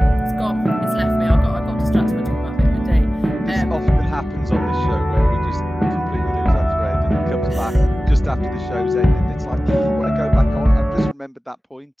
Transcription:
Already playing: analog synth pad B2 F#3 A3 D4, pedal steel guitar F#5
0.00 clean electric guitar B2 F#3 A3 D4, kick, floor tom, tambourine
0.33 clean electric guitar F#3 A3 D4
0.65 clean electric guitar B2 F#3 A3 D4, twelve-string acoustic guitar F#4, pedal steel guitar E5, snare, tambourine
0.97 clean electric guitar A3 D4, twelve-string acoustic guitar F#4, floor tom, tambourine
1.01 clean electric guitar F#3
1.30 clean electric guitar B2 F#3 A3 D4, pedal steel guitar D5, kick, floor tom, tambourine
1.61 clean electric guitar F#3 A3 D4, tambourine
1.79 floor tom
1.94 clean electric guitar B2 F#3 A3 D4, twelve-string acoustic guitar B3, snare, tambourine
2.27 clean electric guitar F#3 A3 D4, floor tom, tambourine
2.59 clean electric guitar B2 F#3 A3 D4, kick, floor tom, tambourine
2.92 clean electric guitar F#3 A3 D4, kick
3.23 clean electric guitar B2 F#3 A3 D4, twelve-string acoustic guitar F#4, snare, tambourine
3.56 clean electric guitar F#3 A3 D4, twelve-string acoustic guitar F#4, floor tom, tambourine
3.88 analog synth pad E2 D3 G3 F#4, clean electric guitar E3 G3 D4 F#4, kick, floor tom, tambourine
4.19 clean electric guitar D4 F#4, tambourine
4.24 clean electric guitar G3
4.36 floor tom
4.52 clean electric guitar E3 G3 D4, twelve-string acoustic guitar B3, pedal steel guitar B4, snare, tambourine
4.57 clean electric guitar F#4
4.84 clean electric guitar D4 F#4, pedal steel guitar A4, floor tom, tambourine
4.88 clean electric guitar G3
5.17 clean electric guitar E3 G3 D4 F#4, pedal steel guitar B4, kick, floor tom, tambourine
5.49 clean electric guitar G3 D4 F#4
5.81 clean electric guitar E3 G3 D4, snare, tambourine
5.85 clean electric guitar F#4
6.13 clean electric guitar G3 D4 F#4, floor tom, tambourine
6.46 clean electric guitar E3 G3 D4 F#4, pedal steel guitar E5, kick, floor tom, tambourine
6.77 clean electric guitar G3 D4 F#4, tambourine
6.94 floor tom
7.09 clean electric guitar E3 G3 D4 F#4, twelve-string acoustic guitar B3, snare, tambourine
7.42 clean electric guitar G3 D4 F#4, floor tom, tambourine
7.74 clean electric guitar E3 G3 D4 F#4, kick, floor tom, tambourine
8.06 clean electric guitar G3 D4 F#4, kick
8.24 floor tom
8.39 clean electric guitar E3 G3 D4
8.43 clean electric guitar F#4
8.71 clean electric guitar G3 D4 F#4
9.04 analog synth pad D2 D3 A3 F#4, clean electric guitar D3 A3 C#4 F#4, twelve-string acoustic guitar D4, kick, floor tom, tambourine
9.36 clean electric guitar A3 C#4 F#4
9.52 floor tom
9.68 clean electric guitar D3 A3 C#4 F#4, snare, tambourine
10.00 clean electric guitar A3 C#4 F#4, twelve-string acoustic guitar D4, pedal steel guitar E5, tambourine
10.33 clean electric guitar D3 A3 F#4, twelve-string acoustic guitar D4, pedal steel guitar D5, kick, floor tom, tambourine
10.65 clean electric guitar C#4 F#4, pedal steel guitar C#5, kick, tambourine
10.69 clean electric guitar A3
10.98 clean electric guitar D3 A3 C#4 F#4, snare, tambourine

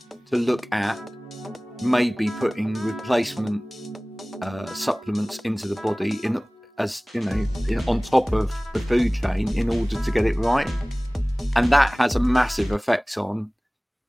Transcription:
Already playing: analog synth pad C#3 A3 F#4
0.01 closed hi-hat
0.11 fm bass F#1, kick, closed hi-hat
0.35 fm bass F#1, open hi-hat
0.49 fm bass F#1, closed hi-hat
0.59 kick, closed hi-hat
0.83 muted trumpet E4, open hi-hat
0.97 muted trumpet E4, closed hi-hat
1.07 kick, closed hi-hat
1.31 open hi-hat
1.45 fm bass F#1, closed hi-hat
1.55 kick, closed hi-hat
1.79 open hi-hat
1.93 fm bass F#1, closed hi-hat
2.03 kick, closed hi-hat
2.17 fm bass F#1
2.27 muted trumpet E4, open hi-hat
2.41 fm bass F#1, closed hi-hat
2.51 kick, closed hi-hat
2.65 fm bass F#1
2.75 muted trumpet E4, open hi-hat
2.89 closed hi-hat
2.99 fm bass E1, kick, closed hi-hat
3.23 open hi-hat
3.37 fm bass E1, closed hi-hat
3.47 fm bass F#1, kick, closed hi-hat
3.71 open hi-hat
3.85 closed hi-hat
3.95 fm bass F#1, kick, closed hi-hat
4.19 fm bass F#1, open hi-hat
4.33 fm bass F#1, closed hi-hat
4.43 kick, closed hi-hat
4.67 muted trumpet E4, open hi-hat
4.81 muted trumpet E4, closed hi-hat
4.91 kick, closed hi-hat
5.15 open hi-hat
5.29 fm bass F#1, closed hi-hat
5.39 kick, closed hi-hat
5.63 kick, open hi-hat
5.77 fm bass F#1, muted trumpet E4, closed hi-hat
5.87 muted trumpet E4, kick, closed hi-hat
6.01 fm bass F#1
6.11 kick, open hi-hat
6.25 fm bass F#2, closed hi-hat
7.07 snare
7.21 snare
7.31 fm bass F#1, muted trumpet F#4, kick, closed hi-hat, crash, ride, impact
7.45 closed hi-hat, ride
7.55 fm bass F#1, open hi-hat, ride
7.69 finger snap, snare
7.79 kick, snare, closed hi-hat, ride
7.93 ride
8.03 open hi-hat, ride
8.17 closed hi-hat
8.27 fm bass F#1, kick, closed hi-hat, ride
8.41 closed hi-hat, ride
8.51 muted trumpet E4, open hi-hat, ride
8.65 muted trumpet E4, closed hi-hat
8.75 kick, snare, closed hi-hat, ride
8.88 finger snap, ride
8.98 fm bass G#1, finger snap, open hi-hat, ride
9.13 snare, closed hi-hat
9.23 kick, closed hi-hat, ride
9.37 closed hi-hat
9.46 fm bass F#1, snare, open hi-hat, ride
9.61 finger snap, closed hi-hat, ride
9.70 kick, snare, closed hi-hat, open hi-hat
9.85 snare
9.94 fm bass F#1, muted trumpet E4, open hi-hat, ride
10.09 closed hi-hat
10.19 fm bass F#1, kick, closed hi-hat, ride
10.33 closed hi-hat
10.43 muted trumpet E4, snare, open hi-hat, ride
10.67 fm bass F#1, kick, snare, closed hi-hat, ride
10.81 fm bass F#1, finger snap, snare
10.91 finger snap, open hi-hat, ride
11.05 closed hi-hat, ride
11.15 fm bass F#1, kick, closed hi-hat, ride
11.29 closed hi-hat, ride
11.39 fm bass F#1, open hi-hat, ride
11.53 finger snap, snare, closed hi-hat
11.63 kick, snare, closed hi-hat, ride
11.76 ride
11.87 open hi-hat, ride
12.01 closed hi-hat
12.11 fm bass F#1, kick, closed hi-hat, ride
12.24 closed hi-hat, ride
12.35 muted trumpet E4, open hi-hat, ride
12.49 muted trumpet E4, closed hi-hat
12.59 kick, snare, closed hi-hat, ride

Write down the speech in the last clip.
to look at maybe putting replacement uh, supplements into the body in as you know on top of the food chain in order to get it right and that has a massive effect on